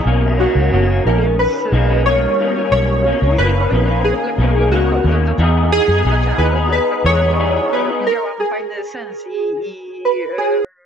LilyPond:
<<
  \new Staff \with { instrumentName = "Synth keys" } { \time 4/4 \key b \major \tempo 4 = 90 r8 fis'4 ais'8 b'4 cis''4 | cis''4 b'4 gis'4 fis'8. r16 | r8 gis'4 b'8 b'8 cis''4 b'8 | ais'8 gis'2 r8 b'8 gis'8 | }
  \new Staff \with { instrumentName = "Clean electric guitar" } { \time 4/4 \key b \major <b, dis ais cis'>8 <b, dis ais cis'>16 <dis ais cis'>16 <b, dis ais cis'>16 <dis ais cis'>16 <b, dis ais cis'>16 <dis cis'>8. <b, dis ais cis'>16 <dis ais cis'>16 <b, dis ais cis'>8 <b, dis ais cis'>16 <dis ais cis'>16 | <b, dis ais cis'>8 <b, dis ais cis'>16 <dis ais cis'>16 <b, dis ais cis'>16 <dis ais cis'>16 <b, dis ais cis'>16 <dis ais cis'>8. <b, dis ais cis'>16 <dis ais cis'>16 <b, dis ais cis'>8 <b, dis ais cis'>8 | <e b dis' gis'>8 <e b dis' gis'>16 <b dis' gis'>16 <e b dis' gis'>16 <b dis' gis'>16 <e b dis' gis'>16 <b dis' gis'>8. <e b dis' gis'>16 <b dis' gis'>16 <e b dis' gis'>8 <e b dis' gis'>16 <b dis' gis'>16 | r1 | }
  \new Staff \with { instrumentName = "Fingered electric bass" } { \clef bass \time 4/4 \key b \major b,,8. cis,16 fis,,8 ais,,8. r16 b,,4 r8 | b,,8. cis,16 fis,,8 ais,,8. r16 b,,8 cis,8 dis,8 | e,8. fis,16 b,,8 dis,8. r16 e,4 r8 | r1 | }
>>